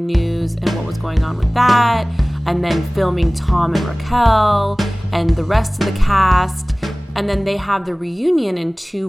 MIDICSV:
0, 0, Header, 1, 3, 480
1, 0, Start_track
1, 0, Tempo, 513259
1, 126, Time_signature, 4, 2, 24, 8
1, 8424, End_track
2, 0, Start_track
2, 0, Title_t, "Picked electric bass"
2, 0, Program_c, 0, 34
2, 140, Note_on_c, 0, 33, 80
2, 334, Note_off_c, 0, 33, 0
2, 385, Note_on_c, 0, 33, 75
2, 577, Note_off_c, 0, 33, 0
2, 609, Note_on_c, 0, 33, 78
2, 808, Note_off_c, 0, 33, 0
2, 859, Note_on_c, 0, 33, 84
2, 1054, Note_off_c, 0, 33, 0
2, 1097, Note_on_c, 0, 33, 88
2, 1293, Note_off_c, 0, 33, 0
2, 1335, Note_on_c, 0, 33, 87
2, 1532, Note_off_c, 0, 33, 0
2, 1569, Note_on_c, 0, 45, 87
2, 1769, Note_off_c, 0, 45, 0
2, 1809, Note_on_c, 0, 40, 78
2, 2009, Note_off_c, 0, 40, 0
2, 2050, Note_on_c, 0, 38, 88
2, 2451, Note_off_c, 0, 38, 0
2, 2523, Note_on_c, 0, 38, 85
2, 2726, Note_off_c, 0, 38, 0
2, 2764, Note_on_c, 0, 38, 83
2, 2968, Note_off_c, 0, 38, 0
2, 3017, Note_on_c, 0, 38, 84
2, 3215, Note_off_c, 0, 38, 0
2, 3260, Note_on_c, 0, 38, 94
2, 3457, Note_off_c, 0, 38, 0
2, 3499, Note_on_c, 0, 38, 86
2, 3897, Note_off_c, 0, 38, 0
2, 3984, Note_on_c, 0, 31, 91
2, 4180, Note_off_c, 0, 31, 0
2, 4220, Note_on_c, 0, 31, 87
2, 4418, Note_off_c, 0, 31, 0
2, 4475, Note_on_c, 0, 31, 82
2, 4667, Note_off_c, 0, 31, 0
2, 4711, Note_on_c, 0, 31, 80
2, 4905, Note_off_c, 0, 31, 0
2, 4946, Note_on_c, 0, 31, 79
2, 5142, Note_off_c, 0, 31, 0
2, 5186, Note_on_c, 0, 31, 83
2, 5382, Note_off_c, 0, 31, 0
2, 5428, Note_on_c, 0, 43, 87
2, 5622, Note_off_c, 0, 43, 0
2, 5673, Note_on_c, 0, 37, 90
2, 5866, Note_off_c, 0, 37, 0
2, 5906, Note_on_c, 0, 38, 79
2, 6300, Note_off_c, 0, 38, 0
2, 6381, Note_on_c, 0, 38, 87
2, 6578, Note_off_c, 0, 38, 0
2, 6627, Note_on_c, 0, 38, 82
2, 6821, Note_off_c, 0, 38, 0
2, 6861, Note_on_c, 0, 38, 86
2, 7057, Note_off_c, 0, 38, 0
2, 7098, Note_on_c, 0, 38, 93
2, 7294, Note_off_c, 0, 38, 0
2, 7333, Note_on_c, 0, 38, 86
2, 7730, Note_off_c, 0, 38, 0
2, 8424, End_track
3, 0, Start_track
3, 0, Title_t, "Drums"
3, 128, Note_on_c, 9, 46, 51
3, 137, Note_on_c, 9, 36, 107
3, 222, Note_off_c, 9, 46, 0
3, 231, Note_off_c, 9, 36, 0
3, 617, Note_on_c, 9, 46, 55
3, 622, Note_on_c, 9, 38, 109
3, 710, Note_off_c, 9, 46, 0
3, 715, Note_off_c, 9, 38, 0
3, 1093, Note_on_c, 9, 36, 115
3, 1099, Note_on_c, 9, 46, 56
3, 1186, Note_off_c, 9, 36, 0
3, 1193, Note_off_c, 9, 46, 0
3, 1333, Note_on_c, 9, 36, 79
3, 1426, Note_off_c, 9, 36, 0
3, 1573, Note_on_c, 9, 46, 53
3, 1577, Note_on_c, 9, 38, 104
3, 1666, Note_off_c, 9, 46, 0
3, 1671, Note_off_c, 9, 38, 0
3, 2045, Note_on_c, 9, 46, 55
3, 2050, Note_on_c, 9, 36, 94
3, 2139, Note_off_c, 9, 46, 0
3, 2143, Note_off_c, 9, 36, 0
3, 2525, Note_on_c, 9, 46, 57
3, 2529, Note_on_c, 9, 38, 104
3, 2618, Note_off_c, 9, 46, 0
3, 2623, Note_off_c, 9, 38, 0
3, 3014, Note_on_c, 9, 46, 51
3, 3016, Note_on_c, 9, 36, 105
3, 3107, Note_off_c, 9, 46, 0
3, 3109, Note_off_c, 9, 36, 0
3, 3258, Note_on_c, 9, 36, 85
3, 3351, Note_off_c, 9, 36, 0
3, 3503, Note_on_c, 9, 46, 56
3, 3507, Note_on_c, 9, 38, 107
3, 3596, Note_off_c, 9, 46, 0
3, 3601, Note_off_c, 9, 38, 0
3, 3981, Note_on_c, 9, 46, 51
3, 3983, Note_on_c, 9, 36, 102
3, 4075, Note_off_c, 9, 46, 0
3, 4076, Note_off_c, 9, 36, 0
3, 4473, Note_on_c, 9, 46, 54
3, 4478, Note_on_c, 9, 38, 105
3, 4567, Note_off_c, 9, 46, 0
3, 4571, Note_off_c, 9, 38, 0
3, 4942, Note_on_c, 9, 46, 58
3, 4946, Note_on_c, 9, 36, 108
3, 5035, Note_off_c, 9, 46, 0
3, 5040, Note_off_c, 9, 36, 0
3, 5185, Note_on_c, 9, 36, 81
3, 5279, Note_off_c, 9, 36, 0
3, 5427, Note_on_c, 9, 46, 53
3, 5432, Note_on_c, 9, 38, 113
3, 5521, Note_off_c, 9, 46, 0
3, 5526, Note_off_c, 9, 38, 0
3, 5900, Note_on_c, 9, 46, 57
3, 5906, Note_on_c, 9, 36, 98
3, 5994, Note_off_c, 9, 46, 0
3, 5999, Note_off_c, 9, 36, 0
3, 6263, Note_on_c, 9, 36, 73
3, 6356, Note_off_c, 9, 36, 0
3, 6382, Note_on_c, 9, 46, 50
3, 6386, Note_on_c, 9, 38, 103
3, 6475, Note_off_c, 9, 46, 0
3, 6480, Note_off_c, 9, 38, 0
3, 6854, Note_on_c, 9, 46, 53
3, 6858, Note_on_c, 9, 36, 116
3, 6947, Note_off_c, 9, 46, 0
3, 6951, Note_off_c, 9, 36, 0
3, 7096, Note_on_c, 9, 36, 79
3, 7189, Note_off_c, 9, 36, 0
3, 7338, Note_on_c, 9, 38, 113
3, 7431, Note_off_c, 9, 38, 0
3, 7583, Note_on_c, 9, 38, 59
3, 7677, Note_off_c, 9, 38, 0
3, 7700, Note_on_c, 9, 43, 80
3, 7794, Note_off_c, 9, 43, 0
3, 8424, End_track
0, 0, End_of_file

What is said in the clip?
news and what was going on with that, and then filming Tom and Raquel and the rest of the cast. And then they have the reunion in two